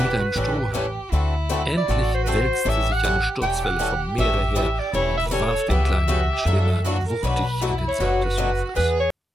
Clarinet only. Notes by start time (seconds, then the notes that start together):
Already playing: B4
1.77 D5
2.14 C5
2.24 B4
2.29 C5
2.69 E5
2.92 F#5
3.42 G5
3.64 F#5
4.20 E5
4.56 E5
4.79 D5
4.94 C#5
5.17 E5
5.32 C#5
5.69 E5
7.88 C#5
8.24 B4
8.76 B4
9.00 C#5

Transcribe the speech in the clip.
mit einem Strohhalm. Endlich wälzte sich eine Sturzwelle vom Meere her und warf den kleinen Schwimmer wuchtig in den Sand des Ufers.